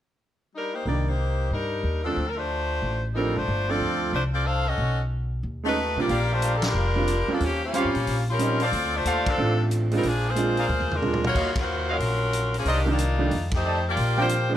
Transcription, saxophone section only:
0.55 G3 D4 D#4 A#4
0.74 A#3 D#4 G4 C5
0.86 A#3 D#4 G4 D5
1.07 A#3 D#4 G4 C5
1.51 G3 D4 D#4 A#4
2.04 F3 C4 D4 A4
2.28 A#4
2.36 A3 D4 F4 C5
3.14 G3 C4 D#4 A#4
3.36 A3 D4 F4 C5
3.69 C4 F4 A4 D5
4.13 A3 D4 F4 C5
4.33 C4 F4 A4 D5
4.45 D4 A4 C5 F5
4.68 C#4 F#4 A4 D#5
5.66 A3 D#4 F#4 B4
5.99 A#3 F4 G4 D5
6.33 A3 D4 F4 C5
6.55 A4
6.67 G3 D4 F4 A#4
7.32 F3 A#3 D4 A4
7.44 F3 A#3 C#4 G4
7.64 G3 A#3 C#4 F4
8.30 G3 C#4 F4 A#4
8.63 C4 F4 A4 D5
8.96 A3 D4 F4 C5
9.29 F3 C4 D4 A4
9.96 G3 C4 D#4 A#4
10.07 F3 A#3 D4 G#4
10.29 A#3 F4 G#4 C5
10.94 G#3 D4 F4 A#4
11.27 A#3 F4 F#4 C#5
11.61 A#3 F4 F#4 C5
11.92 F#3 C#4 F4 A#4
12.58 F3 A#3 C#4 G#4
12.70 D#3 A#3 D4 G4
12.91 A#3 D4 D#4 F4
13.55 A3 D#4 G4 C5
13.89 A#3 F4 G4 D5
14.20 A#3 F4 G4 C5

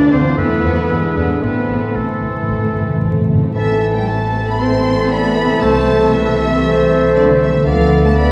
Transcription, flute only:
Already playing: D6
0.37 E6
0.90 E6
1.42 C6
4.60 C5
5.11 D5
5.38 E5
5.63 C5
6.15 B4
6.41 A4
6.65 C5
7.67 A4
8.19 D5

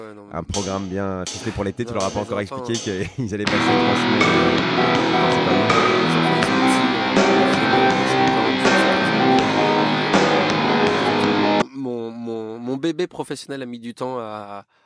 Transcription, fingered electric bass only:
3.48 E1
3.85 E1
4.21 E1
4.58 B1
4.95 E1
5.69 E1
6.05 E2
6.43 C2
6.79 C2
7.17 C2
7.53 G1
7.90 C2
8.65 C2
9.01 A1
9.39 G#1
9.76 G#1
10.13 G#1
10.50 D#2
10.87 G#1

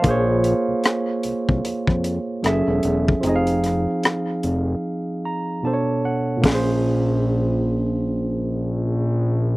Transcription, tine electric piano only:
Already playing: F5
0.02 A#3 F4
0.06 G#4 C5
0.11 C#5
2.43 F#3 C#4 G#4 A4
2.47 E5
3.21 F3 C4
3.25 D#4 G#4
3.29 D#5
3.36 F5
5.25 A#5
5.63 B2 B3 D4 A4 A5
5.67 C5
5.74 C#5
6.05 F#5
6.37 A#2
6.41 A#3
6.46 C#4
6.50 G#4
6.55 C5

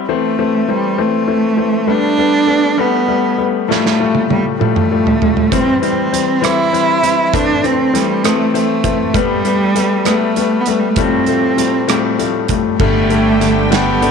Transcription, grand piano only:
0.09 E3 A3 C4
0.39 E3 A3 C4
0.68 E3 A3 C4
0.98 E3 A3 C4
1.27 E3 A3 C4
1.57 E3 A3 C4
1.87 G3 A3 B3
2.18 G3 A3 B3
2.47 G3 A3 B3
2.77 G3 A3 B3
3.08 G3 A3 B3
3.38 G3 A3 B3
3.68 A2 F3 G3 A3
3.99 A2 F3 G3 A3
4.30 A2 F3 G3 A3
4.60 A2 F3 G3 A3
4.91 A2 F3 G3 A3
5.21 A2 F3 G3 A3
5.52 E3 G3 C4
5.82 E3 G3 C4
6.12 E3 G3 C4
6.42 E3 G3 C4
6.73 E3 G3 C4
7.03 E3 G3 C4
7.33 E3 A3 C4
7.63 E3 A3 C4
7.93 E3 A3 C4
8.24 E3 A3 C4
8.53 E3 A3 C4
8.84 E3 A3 C4
9.14 G3 A3 B3
9.44 G3 A3 B3
9.75 G3 A3 B3
10.05 G3 A3 B3
10.37 G3 A3 B3
10.67 G3 A3 B3
10.97 A2 F3 G3 A3
11.27 A2 F3 G3 A3
11.57 A2 F3 G3 A3
11.88 A2 F3 G3 A3
12.18 A2 F3 G3 A3
12.49 A2 F3 G3 A3
12.80 D3 G3 A3
13.09 D3 G3 A3
13.41 D3 G3 A3
13.71 D3 G3 A3
14.02 D3 G3 A3

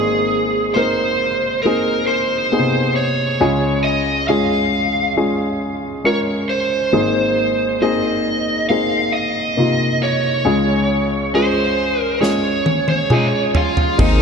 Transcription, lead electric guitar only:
Already playing: G#4
0.74 C5
1.62 A#4
2.07 C5
2.96 C#5
3.84 D#5
4.28 F5
6.07 C#5
6.49 C5
7.82 D#5
8.69 F5
9.13 D#5
10.03 C#5
11.35 C5
12.00 A#4
12.22 C#5
12.89 C#5
13.12 D#4 D#5
13.56 F4 F5
14.01 D#4 D#5

